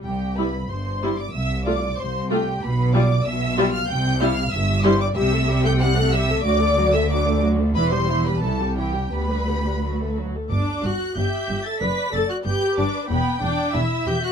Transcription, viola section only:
X:1
M:2/4
L:1/16
Q:1/4=93
K:C
V:1 name="Viola section"
z2 [G,E] z3 [G,E] z | z2 [A,F] z3 [A,F] z | z2 [G,F] z3 [G,F] z | z2 [G,E] z3 [G,E] z |
[K:Em] [G,G] [A,A] [G,G] [A,A] [G,G] [A,A] [G,G] [A,A] | [F,F] [A,A] [F,F] [A,A] [F,F] [A,A] [F,F] [A,A] | [E,E] [G,G] [E,E] [G,G] [E,E] [G,G] [E,E] [G,G] | [B,G] [G,B] [B,G] [G,B] [F,F] [A,A] [F,F] [A,A] |
D2 F2 G3 A | B2 A F G2 D2 | B,2 D2 E2 G F |]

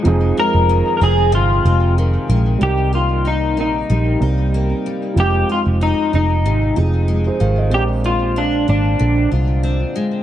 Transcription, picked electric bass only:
X:1
M:4/4
L:1/16
Q:"Swing 16ths" 1/4=94
K:Fm
V:1 name="Picked electric bass" clef=bass
F,,,2 z F,,,2 z F,,,2 G,,,2 F,,,4 B,,,2 | C,,6 B,,,2 B,,,2 C,,4 z2 | F,,,2 z F,,,2 z F,,,2 A,,,2 F,,,4 A,,,2 | B,,,6 A,,,2 B,,,2 C,,4 z2 |]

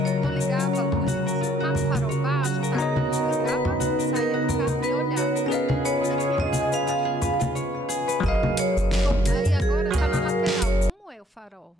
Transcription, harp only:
X:1
M:4/4
L:1/16
Q:"Swing 16ths" 1/4=88
K:F#
V:1 name="Harp"
E F A E c z F A E F A E c z F A | D F A D B z F A D F A D B z F A | E G B E c z G B E G B E c z G B | z16 |]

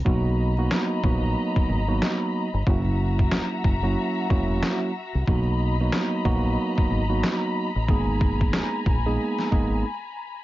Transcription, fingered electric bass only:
X:1
M:4/4
L:1/16
Q:"Swing 16ths" 1/4=92
K:B
V:1 name="Fingered electric bass" clef=bass
B,,,4 z2 A,,,2 z2 G,,,2 z3 =G,,, | F,,,4 z2 F,,,2 z2 E,,,2 z3 =C,, | B,,,4 z2 A,,,2 z2 G,,,2 z3 =A,,, | G,,,4 z2 A,,,2 z2 G,,,2 z4 |]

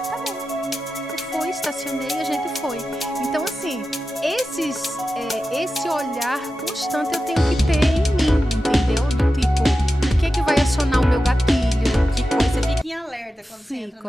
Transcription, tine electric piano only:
X:1
M:4/4
L:1/16
Q:"Swing 16ths" 1/4=131
K:C#m
V:1 name="Tine electric piano"
z16 | z16 | z16 | z16 |
[CEGB] z6 z [CEGB] z2 [CEGB] z [CEGB] z2 | [CEGB] z8 z2 [CEGB] z3 [CEAB] | [CEAB] z6 z [CEAB] z2 [CEAB] z [CEAB] z2 |]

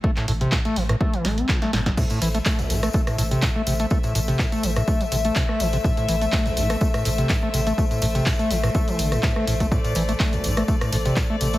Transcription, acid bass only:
X:1
M:4/4
L:1/16
Q:"Swing 16ths" 1/4=124
K:Am
V:1 name="Acid bass" clef=bass
A, A,, A,, C, A,, A, E, A,, A, E, A, C A,, A, A,, A,, | A,, A,, E, A, A, A,,, A,, A, A, A,, A,, C, A,, A, C, A, | A, A,, A,, C, A,, A, E, A,, A, E, C, A, A,, A, E, C, | A,, A,, E, A, A, A,,, A,, A, A, A,, A,, C, A,, A, C, A, |
A, A,, A,, C, A,, A, E, A,, A, E, D, A,, A,, A, A,, A, | A,, A,, E, A, A, A,,, A,, A, A, A,, A,, C, A,, A, C, A, |]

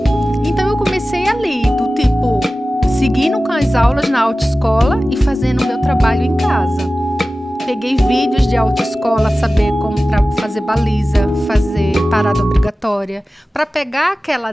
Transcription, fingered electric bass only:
X:1
M:4/4
L:1/16
Q:"Swing 16ths" 1/4=76
K:Alyd
V:1 name="Fingered electric bass" clef=bass
A,,,6- A,,, z3 A,,,2 z2 B,,,2 | z2 B,,,2 z2 C,,4 z B,,, z D,, E,,2- | E,,6- E,, z3 B,,,2 z2 =D,,2 | C,,2 C,,2 z2 C,,4 z D,, E,, G,, ^A,,,2 |]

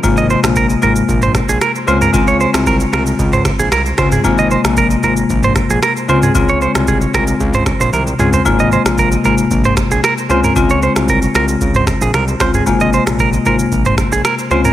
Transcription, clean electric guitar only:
X:1
M:4/4
L:1/16
Q:1/4=114
K:Ab
V:1 name="Clean electric guitar"
z e c z B z B z2 c z A B z c B | z d c z B z B z2 c z A B z c A | z e c z B z B z2 c z A B z c A | z d c z A z B z2 c z c B z A c |
z e c z B z B z2 c z A B z c B | z d c z B z B z2 c z A B z c A | z e c z B z B z2 c z A B z c B |]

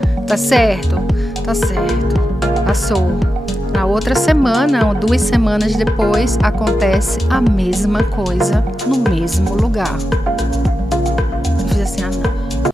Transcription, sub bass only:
X:1
M:4/4
L:1/16
Q:"Swing 16ths" 1/4=113
K:Bbm
V:1 name="Sub bass" clef=bass
B,,, z4 z E,, F,,,6- F,,, B,,, B,,,- | B,,,6 E,, F,,,6- F,,, B,,, z | B,,, z4 z E,, F,,,6- F,,, B,,, B,,,- | B,,,6 E,, F,,,6- F,,, B,,, z |
B,,, z4 z E,, F,,,6- F,,, B,,, B,,,- | B,,,6 E,, F,,,6- F,,, B,,, z |]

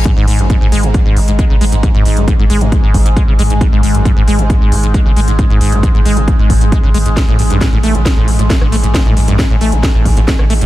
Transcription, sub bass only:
X:1
M:4/4
L:1/16
Q:1/4=135
K:none
V:1 name="Sub bass" clef=bass
z ^G,,, G,,, G,,, z G,,, G,,, G,,, z G,,, G,,, G,,, z G,,, G,,, G,,, | z ^G,,, G,,, G,,, z G,,, G,,, G,,, z G,,, G,,, G,,, z G,,, G,,, G,,, | z ^G,,, G,,, G,,, z G,,, G,,, G,,, z G,,, G,,, G,,, z G,,, G,,, G,,, | z ^G,,, G,,, G,,, z G,,, G,,, G,,, z G,,, G,,, G,,, z G,,, G,,, G,,, |
z A,,, A,,, A,,, z A,,, A,,, A,,, z A,,, A,,, A,,, z A,,, A,,, A,,, | z A,,, A,,, A,,, z A,,, A,,, A,,, z A,,, A,,, A,,, z A,,, A,,, A,,, |]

